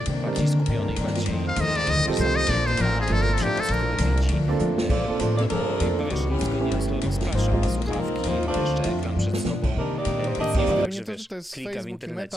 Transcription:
0.06 upright bass C3, steel-string acoustic guitar C3 D#3 A#3, trombone section D3 C4 D4 A#4, ride
0.10 steel-string acoustic guitar D4
0.25 grand piano G3 C4 D4 D#4 A#4
0.36 steel-string acoustic guitar C3 D#3 A#3 D4, upright bass D3, hi-hat pedal, ride
0.66 upright bass A2, steel-string acoustic guitar C3 D#3 A#3, ride
0.71 steel-string acoustic guitar D4
0.78 upright bass G2
0.88 upright bass D#2
0.96 upright bass G2, steel-string acoustic guitar C3 D#3, hi-hat pedal, ride
1.01 steel-string acoustic guitar A#3 D4
1.07 snare
1.15 snare, ride
1.26 upright bass F2, steel-string acoustic guitar F2, trombone section F3 D#4 C5, ride
1.31 steel-string acoustic guitar D#3 A3 C4
1.48 muted trumpet F5
1.56 upright bass D#2, steel-string acoustic guitar F2 D#3 A3, hi-hat pedal, ride
1.60 steel-string acoustic guitar C4, muted trumpet D#5
1.75 muted trumpet D5, ride
1.87 upright bass D2, steel-string acoustic guitar F2 D#3 A3 C4, muted trumpet D#5, ride
1.97 upright bass C2
2.06 upright bass A1, grand piano G3 C4 D#4 F4 A4, muted trumpet G4
2.17 upright bass C2, steel-string acoustic guitar F2 D#3 A3 C4, muted trumpet C5, hi-hat pedal, ride
2.36 muted trumpet D#5
2.47 upright bass A#1, steel-string acoustic guitar A#2 F3, trombone section A#3 D4, muted trumpet D5, ride
2.51 steel-string acoustic guitar A3 D4
2.67 muted trumpet C5
2.77 upright bass A1, steel-string acoustic guitar A#2 F3 A3 D4, hi-hat pedal, ride
2.81 muted trumpet A#4
3.01 muted trumpet G#4
3.07 upright bass G1, steel-string acoustic guitar A#2 F3 A3, grand piano A#3 C4 D4 F4 A4, ride
3.13 steel-string acoustic guitar D4, muted trumpet A4
3.22 muted trumpet A#4
3.34 muted trumpet A4, hi-hat pedal, ride
3.38 upright bass A1, steel-string acoustic guitar A#2 F3 A3 D4
3.43 muted trumpet G4
3.57 muted trumpet A4, muted upright bass stroke, ride
3.68 upright bass A#1, steel-string acoustic guitar A#2 F3 A3, muted trumpet A#4, ride
3.73 steel-string acoustic guitar D4
3.98 upright bass C2, steel-string acoustic guitar A#2 F3 A3 D4, hi-hat pedal, ride
4.17 ride
4.29 upright bass D2, steel-string acoustic guitar A#2 F3 A3 D4, ride
4.48 grand piano A#3 C4 D4 F4 A4
4.59 upright bass F2, steel-string acoustic guitar A#2 F3 A3 D4, hi-hat pedal
4.78 snare
4.90 upright bass A#2, steel-string acoustic guitar A#2 F3 A3 D4, saxophone section A#3 F4 A4 D5, kick, crash
5.08 grand piano A#3 C4 D4 F4 A4, muted upright bass stroke
5.20 upright bass A2, steel-string acoustic guitar A#2 F3 A3 D4, saxophone section A3 D4 F4 C5, hi-hat pedal, ride
5.38 saxophone section A#3 F4 A4 D5, ride
5.48 upright bass G2, steel-string acoustic guitar A#2 F3 A3 D4, saxophone section F3 D4 A4 A#4, ride
5.79 upright bass F2, steel-string acoustic guitar A#2 F3 A3 D4, grand piano A#3 C4 D4 F4 A4, hi-hat pedal, ride
5.99 saxophone section F3 A#3 D4 A4
6.10 upright bass C#2, steel-string acoustic guitar A2 G3 B3 C#4, saxophone section D#3 G3 B3 F#4, ride
6.31 saxophone section E3 B3 C#4 G4
6.40 upright bass A1, steel-string acoustic guitar A2 G3 B3 C#4, hi-hat pedal, ride
6.60 grand piano A3 B3 C#4 E4 G4
6.72 upright bass G1, steel-string acoustic guitar A2 G3 B3 C#4, ride
7.01 upright bass F#1, steel-string acoustic guitar A2 G3 B3 C#4, hi-hat pedal, ride
7.21 snare, ride
7.32 upright bass G#1, steel-string acoustic guitar G#2 F3 A#3 C4, saxophone section A#3 D#4 F4 C5, ride
7.52 grand piano G#3 A#3 C4 D#4 F4, kick
7.63 upright bass A#1, steel-string acoustic guitar G#2 F3 A#3, hi-hat pedal, ride
7.67 steel-string acoustic guitar C4
7.82 ride
7.87 saxophone section F3 C4 D#4 G#4
7.93 upright bass C2, steel-string acoustic guitar G#2 F3 A#3, ride
7.97 saxophone section F3 C4 D#4 A#4, steel-string acoustic guitar C4
8.23 upright bass D#2, steel-string acoustic guitar G#2 F3 A#3 C4, hi-hat pedal, ride
8.29 saxophone section A#3 D#4 F4 C5
8.43 ride
8.48 saxophone section A3 D4 F4 C5
8.54 upright bass D2, steel-string acoustic guitar D3 A3 C4, ride
8.58 steel-string acoustic guitar F4
8.84 upright bass F2, steel-string acoustic guitar D3 A3 C4, grand piano A3 C4 D4 E4 F4, hi-hat pedal, ride
8.88 steel-string acoustic guitar F4
9.03 ride
9.15 steel-string acoustic guitar G2 F3 B3 D4, upright bass G2
9.33 snare
9.44 steel-string acoustic guitar G2 F3 B3 D4, upright bass B2, snare, hi-hat pedal
9.64 kick, crash
9.76 steel-string acoustic guitar C3 D#3 A#3 D4, upright bass C3, saxophone section G3 D4 D#4 A#4
9.98 saxophone section A#3 D#4 G4 D5
10.05 upright bass A#2, steel-string acoustic guitar C3 D#3 A#3 D4, hi-hat pedal, ride
10.24 ride
10.28 saxophone section A#3 D#4 G4 C5
10.35 upright bass A2, steel-string acoustic guitar C3 D#3 A#3, ride
10.40 saxophone section A#3 D4 G4 D#5, steel-string acoustic guitar D4
10.54 grand piano A#3 C4 D#4 G4 D5, kick, crash
10.58 saxophone section A#3 D#4 G4 D5
10.66 upright bass G2, steel-string acoustic guitar C3 D#3 A#3, hi-hat pedal
10.70 steel-string acoustic guitar D4

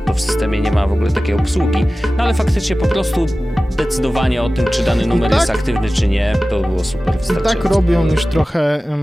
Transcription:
Already playing: ambient pad D4 F4 A4
0.07 sub bass A1, kick, low woodblock
0.21 shaker
0.29 soft synth lead A4, cross-stick, shaker
0.65 low woodblock, shaker
0.73 sub bass D2, kick
1.09 kick, shaker
1.16 cross-stick
1.38 kick, low woodblock
1.53 shaker
1.60 low woodblock
1.75 low woodblock
1.82 sub bass A1, kick
1.96 shaker
2.04 sub bass C2, cross-stick, shaker
2.26 sub bass D2, low woodblock
2.40 shaker
2.48 sub bass A1, ambient pad C4 G4, kick
2.84 soft synth lead C5, kick, shaker
2.91 cross-stick
3.13 low woodblock
3.28 shaker
3.36 sub bass E1
3.57 sub bass E1, kick, low woodblock
3.71 shaker
3.79 soft synth lead A4, cross-stick, shaker
4.15 low woodblock, shaker
4.23 sub bass A1, kick
4.59 soft synth lead C5, kick, shaker
4.67 cross-stick
4.81 shaker
4.89 kick, low woodblock
5.03 shaker
5.10 low woodblock
5.24 low woodblock
5.32 sub bass E1, kick
5.47 shaker
5.54 sub bass G1, cross-stick, shaker
5.76 sub bass A1, low woodblock
5.90 shaker
5.98 sub bass A#1, ambient pad A#3 F4 G4 C5 D5, kick
6.34 soft synth lead C5, kick, shaker
6.42 cross-stick
6.64 low woodblock
6.78 shaker
6.85 sub bass F1
7.07 sub bass F1, kick, low woodblock
7.22 shaker
7.29 soft synth lead A4, cross-stick, shaker
7.66 low woodblock, shaker
7.73 sub bass A#1, kick
8.10 kick, shaker
8.17 cross-stick
8.39 kick, low woodblock

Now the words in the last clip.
to w systemie nie ma w ogóle takiej obsługi. No ale faktycznie po prostu decydowanie o tym, czy dany numer tak, jest aktywny, czy nie, to było super wystarczające. I tak robią już trochę